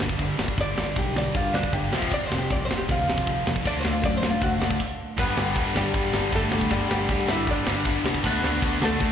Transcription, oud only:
0, 0, Header, 1, 2, 480
1, 0, Start_track
1, 0, Tempo, 382897
1, 732, Time_signature, 4, 2, 24, 8
1, 11425, End_track
2, 0, Start_track
2, 0, Title_t, "Oud"
2, 0, Program_c, 0, 24
2, 760, Note_on_c, 0, 74, 112
2, 1213, Note_off_c, 0, 74, 0
2, 1238, Note_on_c, 0, 67, 92
2, 1459, Note_off_c, 0, 67, 0
2, 1477, Note_on_c, 0, 74, 87
2, 1699, Note_off_c, 0, 74, 0
2, 1704, Note_on_c, 0, 65, 76
2, 1931, Note_on_c, 0, 62, 97
2, 1932, Note_off_c, 0, 65, 0
2, 2166, Note_off_c, 0, 62, 0
2, 2176, Note_on_c, 0, 67, 103
2, 2409, Note_off_c, 0, 67, 0
2, 2677, Note_on_c, 0, 74, 106
2, 2822, Note_off_c, 0, 74, 0
2, 2832, Note_on_c, 0, 72, 90
2, 2980, Note_off_c, 0, 72, 0
2, 2986, Note_on_c, 0, 67, 87
2, 3137, Note_off_c, 0, 67, 0
2, 3159, Note_on_c, 0, 74, 96
2, 3304, Note_off_c, 0, 74, 0
2, 3324, Note_on_c, 0, 72, 92
2, 3466, Note_off_c, 0, 72, 0
2, 3480, Note_on_c, 0, 67, 90
2, 3625, Note_off_c, 0, 67, 0
2, 3646, Note_on_c, 0, 65, 91
2, 3865, Note_off_c, 0, 65, 0
2, 4599, Note_on_c, 0, 74, 124
2, 4745, Note_off_c, 0, 74, 0
2, 4771, Note_on_c, 0, 72, 87
2, 4910, Note_off_c, 0, 72, 0
2, 4917, Note_on_c, 0, 65, 88
2, 5064, Note_off_c, 0, 65, 0
2, 5081, Note_on_c, 0, 74, 94
2, 5224, Note_off_c, 0, 74, 0
2, 5229, Note_on_c, 0, 72, 90
2, 5379, Note_off_c, 0, 72, 0
2, 5390, Note_on_c, 0, 65, 91
2, 5540, Note_off_c, 0, 65, 0
2, 5551, Note_on_c, 0, 66, 89
2, 5778, Note_off_c, 0, 66, 0
2, 6506, Note_on_c, 0, 59, 93
2, 6507, Note_on_c, 0, 71, 98
2, 7172, Note_off_c, 0, 59, 0
2, 7226, Note_on_c, 0, 55, 85
2, 7228, Note_off_c, 0, 71, 0
2, 7233, Note_on_c, 0, 67, 106
2, 7890, Note_off_c, 0, 55, 0
2, 7894, Note_off_c, 0, 67, 0
2, 7961, Note_on_c, 0, 57, 85
2, 7965, Note_on_c, 0, 69, 94
2, 8395, Note_off_c, 0, 57, 0
2, 8395, Note_off_c, 0, 69, 0
2, 8418, Note_on_c, 0, 55, 93
2, 8435, Note_on_c, 0, 67, 107
2, 8629, Note_off_c, 0, 55, 0
2, 8644, Note_on_c, 0, 55, 70
2, 8648, Note_off_c, 0, 67, 0
2, 8668, Note_on_c, 0, 67, 91
2, 8871, Note_off_c, 0, 55, 0
2, 8893, Note_off_c, 0, 67, 0
2, 8909, Note_on_c, 0, 55, 80
2, 8912, Note_on_c, 0, 67, 79
2, 9125, Note_off_c, 0, 55, 0
2, 9136, Note_off_c, 0, 67, 0
2, 9141, Note_on_c, 0, 76, 72
2, 9152, Note_on_c, 0, 64, 99
2, 9360, Note_off_c, 0, 76, 0
2, 9388, Note_off_c, 0, 64, 0
2, 9411, Note_on_c, 0, 74, 64
2, 9417, Note_on_c, 0, 62, 78
2, 10061, Note_off_c, 0, 74, 0
2, 10064, Note_off_c, 0, 62, 0
2, 10347, Note_on_c, 0, 59, 91
2, 10361, Note_on_c, 0, 71, 116
2, 11007, Note_off_c, 0, 59, 0
2, 11073, Note_on_c, 0, 57, 83
2, 11084, Note_off_c, 0, 71, 0
2, 11094, Note_on_c, 0, 69, 107
2, 11425, Note_off_c, 0, 57, 0
2, 11425, Note_off_c, 0, 69, 0
2, 11425, End_track
0, 0, End_of_file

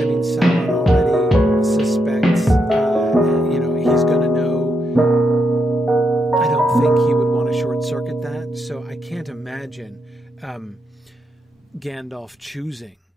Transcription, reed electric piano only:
0, 0, Header, 1, 2, 480
1, 0, Start_track
1, 0, Key_signature, 5, "major"
1, 0, Tempo, 909091
1, 1655, Time_signature, 4, 2, 24, 8
1, 6811, End_track
2, 0, Start_track
2, 0, Title_t, "Reed electric piano"
2, 0, Program_c, 0, 4
2, 0, Control_c, 0, 64, 127
2, 0, Note_on_c, 0, 47, 70
2, 0, Note_on_c, 0, 59, 72
2, 0, Note_on_c, 0, 63, 71
2, 0, Note_on_c, 0, 70, 68
2, 0, Note_on_c, 0, 73, 80
2, 359, Note_on_c, 0, 75, 58
2, 363, Note_on_c, 0, 66, 53
2, 454, Note_off_c, 0, 75, 0
2, 457, Note_off_c, 0, 66, 0
2, 465, Note_on_c, 0, 78, 67
2, 467, Note_off_c, 0, 70, 0
2, 467, Note_on_c, 0, 70, 60
2, 589, Note_off_c, 0, 78, 0
2, 590, Note_off_c, 0, 70, 0
2, 599, Note_on_c, 0, 75, 66
2, 601, Note_on_c, 0, 66, 57
2, 695, Note_on_c, 0, 45, 81
2, 699, Note_on_c, 0, 57, 72
2, 702, Note_off_c, 0, 73, 0
2, 702, Control_c, 0, 64, 0
2, 703, Note_off_c, 0, 63, 0
2, 703, Note_on_c, 0, 68, 75
2, 704, Note_off_c, 0, 47, 0
2, 706, Note_off_c, 0, 59, 0
2, 708, Note_on_c, 0, 71, 75
2, 713, Note_on_c, 0, 73, 85
2, 804, Control_c, 0, 64, 127
2, 823, Note_off_c, 0, 75, 0
2, 824, Note_off_c, 0, 66, 0
2, 1179, Note_off_c, 0, 68, 0
2, 1182, Note_off_c, 0, 71, 0
2, 1184, Note_off_c, 0, 73, 0
2, 1319, Note_on_c, 0, 78, 63
2, 1323, Note_on_c, 0, 69, 50
2, 1356, Note_off_c, 0, 45, 0
2, 1358, Note_off_c, 0, 57, 0
2, 1415, Note_off_c, 0, 78, 0
2, 1416, Note_off_c, 0, 69, 0
2, 1423, Note_on_c, 0, 76, 67
2, 1427, Note_on_c, 0, 68, 59
2, 1548, Note_off_c, 0, 76, 0
2, 1550, Note_off_c, 0, 68, 0
2, 1559, Note_on_c, 0, 73, 51
2, 1562, Note_on_c, 0, 64, 49
2, 1653, Note_on_c, 0, 52, 80
2, 1658, Note_on_c, 0, 59, 73
2, 1663, Control_c, 0, 64, 0
2, 1663, Note_on_c, 0, 66, 70
2, 1667, Note_on_c, 0, 68, 64
2, 1671, Note_on_c, 0, 75, 81
2, 1752, Control_c, 0, 64, 127
2, 1783, Note_off_c, 0, 73, 0
2, 1785, Note_off_c, 0, 64, 0
2, 1899, Note_off_c, 0, 52, 0
2, 1902, Note_off_c, 0, 59, 0
2, 1904, Note_off_c, 0, 66, 0
2, 1906, Note_off_c, 0, 68, 0
2, 1909, Note_off_c, 0, 75, 0
2, 2027, Note_on_c, 0, 52, 70
2, 2032, Note_on_c, 0, 59, 70
2, 2037, Note_on_c, 0, 66, 73
2, 2042, Note_on_c, 0, 68, 64
2, 2046, Note_on_c, 0, 75, 81
2, 2427, Note_off_c, 0, 52, 0
2, 2430, Note_off_c, 0, 59, 0
2, 2432, Note_off_c, 0, 66, 0
2, 2435, Note_off_c, 0, 68, 0
2, 2437, Note_off_c, 0, 75, 0
2, 2612, Note_on_c, 0, 47, 87
2, 2617, Note_on_c, 0, 59, 71
2, 2622, Note_on_c, 0, 61, 67
2, 2623, Control_c, 0, 64, 0
2, 2626, Note_on_c, 0, 70, 70
2, 2632, Note_on_c, 0, 75, 88
2, 2724, Control_c, 0, 64, 127
2, 2861, Note_off_c, 0, 70, 0
2, 2864, Note_off_c, 0, 75, 0
2, 3103, Note_on_c, 0, 78, 55
2, 3106, Note_on_c, 0, 70, 49
2, 3275, Note_off_c, 0, 47, 0
2, 3277, Note_off_c, 0, 59, 0
2, 3279, Note_off_c, 0, 61, 0
2, 3327, Note_off_c, 0, 78, 0
2, 3329, Note_off_c, 0, 70, 0
2, 3342, Note_on_c, 0, 82, 65
2, 3345, Note_on_c, 0, 73, 56
2, 3467, Note_off_c, 0, 82, 0
2, 3469, Note_off_c, 0, 73, 0
2, 3477, Note_on_c, 0, 83, 57
2, 3481, Note_on_c, 0, 75, 47
2, 3543, Note_on_c, 0, 47, 71
2, 3562, Note_on_c, 0, 59, 64
2, 3581, Note_on_c, 0, 61, 63
2, 3582, Control_c, 0, 64, 0
2, 3600, Note_on_c, 0, 70, 68
2, 3612, Note_off_c, 0, 75, 0
2, 3619, Note_on_c, 0, 75, 75
2, 3670, Control_c, 0, 64, 127
2, 3702, Note_off_c, 0, 83, 0
2, 6035, Note_off_c, 0, 47, 0
2, 6054, Note_off_c, 0, 59, 0
2, 6073, Note_off_c, 0, 61, 0
2, 6092, Note_off_c, 0, 70, 0
2, 6111, Note_off_c, 0, 75, 0
2, 6811, End_track
0, 0, End_of_file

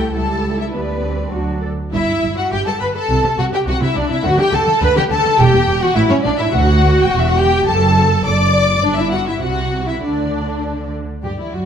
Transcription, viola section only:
0, 0, Header, 1, 2, 480
1, 0, Start_track
1, 0, Key_signature, 1, "major"
1, 0, Tempo, 595829
1, 595, Time_signature, 2, 2, 24, 8
1, 2027, Tempo, 574163
1, 7307, Tempo, 598802
1, 9567, End_track
2, 0, Start_track
2, 0, Title_t, "Viola section"
2, 0, Program_c, 0, 48
2, 0, Note_on_c, 0, 64, 84
2, 81, Note_off_c, 0, 64, 0
2, 114, Note_on_c, 0, 55, 72
2, 114, Note_on_c, 0, 64, 67
2, 588, Note_off_c, 0, 64, 0
2, 598, Note_off_c, 0, 55, 0
2, 606, Note_on_c, 0, 59, 59
2, 608, Note_on_c, 0, 55, 62
2, 837, Note_on_c, 0, 60, 60
2, 840, Note_off_c, 0, 59, 0
2, 1070, Note_off_c, 0, 55, 0
2, 1075, Note_off_c, 0, 60, 0
2, 1080, Note_on_c, 0, 54, 60
2, 1081, Note_on_c, 0, 62, 54
2, 1394, Note_off_c, 0, 54, 0
2, 1394, Note_off_c, 0, 62, 0
2, 1559, Note_on_c, 0, 64, 106
2, 1887, Note_off_c, 0, 64, 0
2, 1913, Note_on_c, 0, 66, 80
2, 2027, Note_off_c, 0, 66, 0
2, 2034, Note_on_c, 0, 67, 88
2, 2152, Note_off_c, 0, 67, 0
2, 2155, Note_on_c, 0, 69, 86
2, 2269, Note_on_c, 0, 71, 99
2, 2272, Note_off_c, 0, 69, 0
2, 2317, Note_off_c, 0, 71, 0
2, 2395, Note_on_c, 0, 69, 91
2, 2744, Note_off_c, 0, 69, 0
2, 2757, Note_on_c, 0, 66, 100
2, 2872, Note_off_c, 0, 66, 0
2, 2877, Note_on_c, 0, 67, 95
2, 2990, Note_off_c, 0, 67, 0
2, 2997, Note_on_c, 0, 66, 97
2, 3113, Note_off_c, 0, 66, 0
2, 3114, Note_on_c, 0, 64, 94
2, 3231, Note_off_c, 0, 64, 0
2, 3237, Note_on_c, 0, 62, 93
2, 3351, Note_off_c, 0, 62, 0
2, 3352, Note_on_c, 0, 64, 94
2, 3468, Note_off_c, 0, 64, 0
2, 3477, Note_on_c, 0, 66, 123
2, 3590, Note_off_c, 0, 66, 0
2, 3597, Note_on_c, 0, 67, 107
2, 3712, Note_on_c, 0, 69, 112
2, 3713, Note_off_c, 0, 67, 0
2, 3951, Note_off_c, 0, 69, 0
2, 3953, Note_on_c, 0, 71, 109
2, 4069, Note_off_c, 0, 71, 0
2, 4074, Note_on_c, 0, 67, 92
2, 4121, Note_off_c, 0, 67, 0
2, 4195, Note_on_c, 0, 69, 122
2, 4426, Note_off_c, 0, 69, 0
2, 4436, Note_on_c, 0, 67, 115
2, 4790, Note_off_c, 0, 67, 0
2, 4794, Note_on_c, 0, 66, 105
2, 4840, Note_off_c, 0, 66, 0
2, 4905, Note_on_c, 0, 64, 110
2, 5020, Note_off_c, 0, 64, 0
2, 5022, Note_on_c, 0, 61, 98
2, 5069, Note_off_c, 0, 61, 0
2, 5141, Note_on_c, 0, 62, 110
2, 5188, Note_off_c, 0, 62, 0
2, 5263, Note_on_c, 0, 64, 105
2, 5376, Note_off_c, 0, 64, 0
2, 5377, Note_on_c, 0, 66, 127
2, 6082, Note_off_c, 0, 66, 0
2, 6093, Note_on_c, 0, 67, 109
2, 6336, Note_off_c, 0, 67, 0
2, 6345, Note_on_c, 0, 69, 120
2, 6826, Note_off_c, 0, 69, 0
2, 6828, Note_on_c, 0, 74, 103
2, 7301, Note_off_c, 0, 74, 0
2, 7313, Note_on_c, 0, 62, 99
2, 7427, Note_off_c, 0, 62, 0
2, 7428, Note_on_c, 0, 64, 86
2, 7543, Note_on_c, 0, 66, 90
2, 7544, Note_off_c, 0, 64, 0
2, 7659, Note_on_c, 0, 64, 86
2, 7661, Note_off_c, 0, 66, 0
2, 7779, Note_off_c, 0, 64, 0
2, 7780, Note_on_c, 0, 66, 83
2, 8142, Note_off_c, 0, 66, 0
2, 8147, Note_on_c, 0, 64, 72
2, 8266, Note_off_c, 0, 64, 0
2, 8268, Note_on_c, 0, 62, 89
2, 8981, Note_off_c, 0, 62, 0
2, 9233, Note_on_c, 0, 67, 68
2, 9280, Note_off_c, 0, 67, 0
2, 9361, Note_on_c, 0, 64, 59
2, 9472, Note_off_c, 0, 64, 0
2, 9478, Note_on_c, 0, 66, 69
2, 9567, Note_off_c, 0, 66, 0
2, 9567, End_track
0, 0, End_of_file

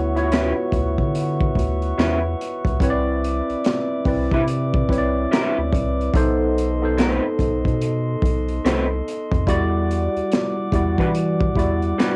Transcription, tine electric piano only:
0, 0, Header, 1, 2, 480
1, 0, Start_track
1, 0, Tempo, 833333
1, 1615, Time_signature, 4, 2, 24, 8
1, 7004, End_track
2, 0, Start_track
2, 0, Title_t, "Tine electric piano"
2, 0, Program_c, 0, 4
2, 0, Control_c, 0, 64, 127
2, 0, Note_on_c, 0, 59, 104
2, 0, Note_on_c, 0, 64, 98
2, 0, Note_on_c, 0, 66, 102
2, 0, Note_on_c, 0, 73, 107
2, 87, Note_off_c, 0, 59, 0
2, 87, Note_on_c, 0, 59, 89
2, 93, Note_off_c, 0, 64, 0
2, 93, Note_on_c, 0, 64, 82
2, 99, Note_on_c, 0, 65, 66
2, 104, Note_off_c, 0, 73, 0
2, 104, Note_on_c, 0, 73, 99
2, 120, Note_off_c, 0, 65, 0
2, 137, Note_off_c, 0, 66, 0
2, 137, Note_on_c, 0, 66, 81
2, 877, Note_off_c, 0, 59, 0
2, 880, Note_off_c, 0, 64, 0
2, 885, Note_off_c, 0, 73, 0
2, 902, Note_off_c, 0, 66, 0
2, 1616, Note_on_c, 0, 60, 104
2, 1621, Control_c, 0, 64, 0
2, 1621, Note_on_c, 0, 64, 94
2, 1628, Note_on_c, 0, 71, 87
2, 1633, Note_on_c, 0, 73, 95
2, 1671, Note_off_c, 0, 73, 0
2, 1671, Note_on_c, 0, 74, 115
2, 1716, Control_c, 0, 64, 127
2, 2256, Note_off_c, 0, 60, 0
2, 2258, Note_off_c, 0, 64, 0
2, 2262, Note_off_c, 0, 71, 0
2, 2283, Note_off_c, 0, 74, 0
2, 2334, Note_on_c, 0, 60, 90
2, 2340, Note_on_c, 0, 64, 69
2, 2345, Note_on_c, 0, 71, 82
2, 2352, Note_on_c, 0, 74, 84
2, 2762, Note_off_c, 0, 60, 0
2, 2764, Note_off_c, 0, 64, 0
2, 2767, Note_off_c, 0, 71, 0
2, 2770, Note_off_c, 0, 74, 0
2, 2815, Note_on_c, 0, 60, 78
2, 2820, Note_on_c, 0, 64, 74
2, 2826, Note_on_c, 0, 71, 76
2, 2831, Note_on_c, 0, 73, 80
2, 2868, Note_on_c, 0, 74, 102
2, 2870, Note_off_c, 0, 73, 0
2, 3455, Note_off_c, 0, 60, 0
2, 3458, Note_off_c, 0, 64, 0
2, 3461, Note_off_c, 0, 71, 0
2, 3482, Note_off_c, 0, 74, 0
2, 3535, Note_on_c, 0, 59, 111
2, 3539, Note_on_c, 0, 63, 100
2, 3543, Control_c, 0, 64, 0
2, 3546, Note_on_c, 0, 69, 101
2, 3552, Note_on_c, 0, 72, 116
2, 3630, Control_c, 0, 64, 127
2, 3858, Note_off_c, 0, 59, 0
2, 3860, Note_off_c, 0, 63, 0
2, 3863, Note_off_c, 0, 69, 0
2, 3867, Note_off_c, 0, 72, 0
2, 3927, Note_on_c, 0, 59, 88
2, 3933, Note_on_c, 0, 63, 80
2, 3938, Note_on_c, 0, 69, 82
2, 3946, Note_on_c, 0, 72, 96
2, 4717, Note_off_c, 0, 59, 0
2, 4720, Note_off_c, 0, 63, 0
2, 4722, Note_off_c, 0, 69, 0
2, 4726, Note_off_c, 0, 72, 0
2, 5453, Note_on_c, 0, 55, 106
2, 5458, Note_on_c, 0, 64, 100
2, 5462, Control_c, 0, 64, 0
2, 5463, Note_on_c, 0, 66, 108
2, 5470, Note_on_c, 0, 74, 126
2, 5559, Control_c, 0, 64, 127
2, 6094, Note_off_c, 0, 55, 0
2, 6097, Note_off_c, 0, 64, 0
2, 6099, Note_off_c, 0, 66, 0
2, 6103, Note_off_c, 0, 74, 0
2, 6176, Note_on_c, 0, 55, 86
2, 6182, Note_on_c, 0, 64, 80
2, 6187, Note_on_c, 0, 66, 79
2, 6194, Note_on_c, 0, 74, 88
2, 6602, Note_off_c, 0, 55, 0
2, 6605, Note_off_c, 0, 64, 0
2, 6608, Note_off_c, 0, 66, 0
2, 6611, Note_off_c, 0, 74, 0
2, 6657, Note_on_c, 0, 55, 80
2, 6663, Note_on_c, 0, 64, 86
2, 6669, Note_on_c, 0, 66, 73
2, 6674, Note_on_c, 0, 74, 89
2, 7004, Note_off_c, 0, 55, 0
2, 7004, Note_off_c, 0, 64, 0
2, 7004, Note_off_c, 0, 66, 0
2, 7004, Note_off_c, 0, 74, 0
2, 7004, End_track
0, 0, End_of_file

